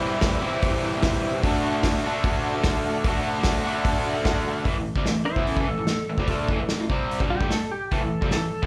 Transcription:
Already playing: overdriven electric guitar C3 E3 G3 C4 E4
0.01 transistor combo organ C4 E4 G4
0.21 transistor combo organ C4 E4 G4, kick, snare, open hi-hat
0.42 overdriven electric guitar E3 G3 C4 E4, transistor combo organ C4 E4 G4
0.46 overdriven electric guitar C3
0.61 transistor combo organ C4 E4 G4, kick, open hi-hat
0.83 transistor combo organ C4 E4 G4
1.02 transistor combo organ C4 E4 G4, kick, snare, open hi-hat
1.24 transistor combo organ C4 E4 G4
1.43 overdriven electric guitar D3 A3 D4, transistor combo organ D4 F#4 A4, kick, open hi-hat
1.47 overdriven electric guitar F#4
1.63 transistor combo organ D4 F#4 A4
1.82 transistor combo organ D4 F#4 A4, kick, snare, open hi-hat
2.04 overdriven electric guitar A3 D4 F#4, transistor combo organ D4 F#4 A4
2.09 overdriven electric guitar D3
2.24 transistor combo organ D4 F#4 A4, kick, open hi-hat
2.43 transistor combo organ D4 F#4 A4
2.63 transistor combo organ D4 F#4 A4, kick, snare, open hi-hat
2.86 transistor combo organ D4 F#4 A4
3.04 overdriven electric guitar D3 A3 D4, transistor combo organ D4 F#4 A4, kick, open hi-hat
3.08 overdriven electric guitar F#4
3.27 transistor combo organ D4 F#4 A4
3.43 transistor combo organ D4 F#4 A4, kick, snare, open hi-hat
3.64 overdriven electric guitar A3 D4 F#4, transistor combo organ D4 F#4 A4 B5
3.69 overdriven electric guitar D3
3.85 transistor combo organ D4 F#4 A4 A5, kick, open hi-hat
4.06 transistor combo organ D4 F#4 A4 F#5
4.25 transistor combo organ D4 F#4 A4 F#5, kick, snare, open hi-hat
4.48 transistor combo organ D4 F#4 A4 E5
4.65 overdriven electric guitar A2 E3, kick, open hi-hat
4.76 overdriven electric guitar A2 E3
4.96 overdriven electric guitar C3 G3, kick
5.06 overdriven electric guitar A2 E3, snare, open hi-hat
5.25 electric slide guitar E4 C5
5.36 overdriven electric guitar E3 B3 E4, kick
5.45 electric slide guitar C#4 A4, open hi-hat
5.56 overdriven electric guitar A2 E3, kick
5.67 overdriven electric guitar A2 E3, electric slide guitar A4
5.78 overdriven electric guitar A2 E3
5.87 snare, open hi-hat
6.10 overdriven electric guitar A2 E3
6.18 overdriven electric guitar C3 G3, kick
6.28 overdriven electric guitar D3 A3 D4, kick, open hi-hat
6.48 overdriven electric guitar A2 E3, kick
6.60 overdriven electric guitar A2 E3
6.69 snare, open hi-hat
6.80 overdriven electric guitar A2 E3
6.90 overdriven electric guitar C3 G3 C4, kick
7.11 open hi-hat
7.20 overdriven electric guitar G2 D3 G3, kick
7.30 electric slide guitar G4
7.40 overdriven electric guitar D3 A3, kick
7.51 electric slide guitar A4, muted overdriven electric guitar stroke, snare, open hi-hat
7.71 electric slide guitar G4
7.91 overdriven electric guitar A2 E3, electric slide guitar A4, kick, open hi-hat
8.03 overdriven electric guitar A2 E3
8.22 overdriven electric guitar C3 G3, kick
8.31 overdriven electric guitar A2 E3, electric slide guitar A4, snare, open hi-hat
8.63 overdriven electric guitar E3 B3, kick

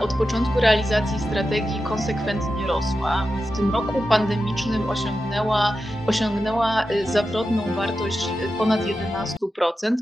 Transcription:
Already playing: harp C3 C4 E4
0.01 double bass section C2, harp G4, flute C6
0.06 cello section C3
0.23 viola section G3, violin section G4 E5
0.41 double bass section C2, cello section C3, flute A5
0.61 viola section G3, violin section G4 E5
0.80 double bass section C2, cello section C3, flute G5
0.95 flute A#5
0.99 harp D3, viola section G3, violin section G4 E5
1.07 harp A3, flute A5
1.11 harp E4
1.16 double bass section D2, harp F3, viola section F3, violin section E4, flute G5
1.20 cello section D3, timpani D3, violin section E5
1.38 viola section F3, violin section E4 E5
1.58 double bass section D2, cello section D3, flute G5
1.77 viola section F3, violin section E4 E5
1.97 double bass section D2, cello section D3, flute F5
2.11 flute G5
2.16 harp C3, viola section F3, violin section E4 E5
2.21 harp C4, flute D5
2.26 harp E4
2.30 harp G4
2.35 double bass section C2, cello section C3, flute C6
2.54 viola section G3, violin section G4 E5
2.74 double bass section C2, cello section C3, flute A5
2.94 viola section G3, violin section G4 E5
3.12 double bass section C2, cello section C3, flute G5
3.26 flute A#5
3.31 harp A#2, viola section G3, violin section G4 E5
3.38 harp G3, flute A5
3.42 harp D4
3.47 double bass section A#1, viola section G3, harp G4, flute D6
3.51 cello section A#2, violin section G4 D5
3.69 viola section G3, violin section G4 D5
3.88 double bass section A#1, cello section A#2, flute A#5
4.09 viola section G3, violin section G4 D5
4.27 double bass section A#1, cello section A#2, flute A5
4.41 flute C6
4.47 harp C3, viola section G3, violin section G4 D5
4.53 harp C4, flute A#5
4.58 harp E4
4.63 double bass section C2, viola section G3, harp G4
4.67 cello section C3, violin section G4 E5, flute C6
5.06 flute A5
5.45 viola section G3, violin section G4 E5, flute G5
5.60 flute A5
5.68 harp A2
5.72 harp C4, flute A#5
5.77 harp E4
5.81 harp A4, violin section E5
5.86 double bass section A1, cello section A2, viola section C4, violin section A4, flute A5
6.25 violin section E5
6.46 violin section F5
6.67 violin section G5
6.85 harp F3, violin section E5 A5
6.92 harp C4, violin section G5
7.00 double bass section F1, harp A4, violin section A4
7.05 cello section F2, viola section F3 C4, french horn section A3 F4, violin section F4 F5
7.22 double bass section F1, cello section F2, viola section F3 C4
7.42 double bass section F1, cello section F2, viola section F3 A3, violin section A5
7.61 double bass section F1, cello section F2, viola section F3 C4
7.80 double bass section F1, cello section F2, viola section F3 C4, violin section A5
7.95 violin section C6
8.00 double bass section F1, cello section F2, viola section F3 A3
8.11 violin section A#5
8.19 double bass section F1, cello section F2, viola section F3 C4, violin section A5
8.38 double bass section F1, cello section F2, viola section F3 C4
8.58 double bass section F1, cello section F2, viola section F3 A3, violin section G5
8.77 double bass section F1, cello section F2, viola section F3 C4
8.97 double bass section F1, cello section F2, viola section F3 C4, violin section F5
9.16 double bass section F1, cello section F2, harp D3, viola section F3 A3
9.24 harp D4
9.28 harp E3
9.32 harp A4

